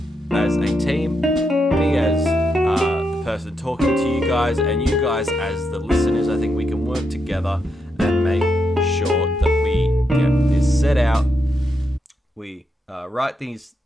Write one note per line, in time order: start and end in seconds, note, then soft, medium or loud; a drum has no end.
0.00 1.31 D2 medium
0.00 0.30 F3 soft
0.00 0.31 A#3 soft
0.31 1.70 F3 soft
0.31 1.70 A#3 soft
0.31 1.23 D4 soft
0.66 brush sweep soft
0.66 snare soft
0.66 hi-hat pedal soft
1.23 1.46 D#4 medium
1.35 muted upright bass stroke soft
1.35 snare soft
1.50 1.69 C#4 medium
1.70 3.76 E2 medium
1.70 3.80 E3 soft
1.70 3.80 A#3 soft
1.70 1.76 D4 soft
1.70 2.80 G4 soft
1.70 brush sweep soft
1.77 2.02 D4 medium
2.02 2.25 D#4 medium
2.26 2.50 E4 medium
2.55 2.73 F#4 medium
2.76 brush sweep soft
2.76 snare soft
2.76 hi-hat pedal soft
2.81 3.21 G4 medium
3.79 4.82 D#2 medium
3.79 5.89 D#3 soft
3.79 5.91 C#4 soft
3.79 brush sweep soft
3.79 snare soft
3.84 4.18 G4 medium
3.84 5.92 C5 soft
4.22 4.53 A#4 medium
4.58 4.88 G#4 medium
4.85 5.86 D#2 medium
4.85 brush sweep soft
4.85 snare soft
4.85 hi-hat pedal soft
4.92 5.23 G#4 medium
5.28 5.80 A#4 medium
5.89 7.27 D2 medium
5.89 10.09 D3 soft
5.89 7.98 A3 soft
5.89 8.00 C4 soft
5.89 8.02 F4 soft
5.89 brush sweep soft
5.89 snare soft
6.95 brush sweep soft
6.95 snare soft
6.95 hi-hat pedal soft
7.31 7.63 F2 medium
7.65 7.97 D#2 medium
7.99 9.35 F2 medium
7.99 10.09 A3 soft
7.99 10.10 C4 soft
7.99 8.07 F4 soft
7.99 brush sweep soft
7.99 snare soft
8.08 8.38 F4 soft
8.41 8.72 A4 medium
8.77 9.07 G#4 medium
9.05 brush sweep soft
9.05 snare soft
9.05 hi-hat pedal soft
9.10 9.41 G#4 medium
9.41 9.72 D2 soft
9.46 9.99 A4 medium
9.74 10.07 B1 medium
10.10 11.99 C2 medium
10.10 11.99 D#3 soft
10.10 11.99 A#3 soft
10.10 11.99 D4 soft
10.10 brush sweep soft
11.14 brush sweep soft
11.14 snare soft
11.14 hi-hat pedal soft